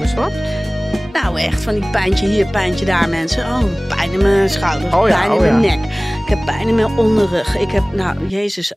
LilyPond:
<<
  \new Staff \with { instrumentName = "Lead electric guitar" } { \time 7/8 \key gis \dorian \tempo 4 = 101 eis''16 dis''4. r4 r16 gis''8 | fis''16 dis''16 eis''16 dis''16 cis''16 eis''16 dis''16 cis''16 dis''8 cis''16 b'16 cis''8 | dis''16 eis''16 dis''16 eis''16 fis''16 eis''8 fis''16 gis''8. fis''16 gis''16 ais''16 | gis''16 ais''2~ ais''8 r8. | }
  \new Staff \with { instrumentName = "Analog synth pad" } { \time 7/8 \key gis \dorian <b dis' fis' ais'>2.~ <b dis' fis' ais'>8 | <ais cis' fis' ais'>2.~ <ais cis' fis' ais'>8 | <b dis' fis' ais'>2.~ <b dis' fis' ais'>8 | <ais cis' fis' ais'>2.~ <ais cis' fis' ais'>8 | }
  \new Staff \with { instrumentName = "Clean electric guitar" } { \time 7/8 \key gis \dorian b8 dis'4 eis'8 dis'8 dis'8 fis'8 | dis'4 cis'4 fis'4 r8 | b8 dis'4 eis'8 dis'8 dis'8 fis'8 | dis'4 cis'4 fis'4 r8 | }
  \new Staff \with { instrumentName = "Picked electric bass" } { \clef bass \time 7/8 \key gis \dorian gis,,2 dis,8 gis,,4 | fis,,2 fis,,8 fis,,4 | gis,,2 dis,8 gis,,4 | fis,,2 fis,,8 fis,,4 | }
  \new DrumStaff \with { instrumentName = "Drums" } \drummode { \time 7/8 <hh bd>8 hh8 <hh sn>8 <hh sn>8 <hh bd sn>8 <hh bd sn>8 <hh sn>8 | <hh bd>8 hh8 <hh sn>8 <hh sn>8 <hh bd>8 <hh bd>8 hh8 | <hh bd>8 hh8 hh8 <hh sn>8 <hh bd sn>8 <hh bd sn>8 <hh sn>8 | <hh bd>8 hh8 hh8 <hh sn>8 <hh bd sn>8 <hh bd>8 hh8 | }
>>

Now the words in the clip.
eens wat. Nou, echt van die pijntje hier, pijntje daar, mensen. Oh, pijn in mijn schouders, Oh ja, pijn in oh mijn ja. nek. Ik heb pijn in mijn onderrug. Ik heb, nou, jezus,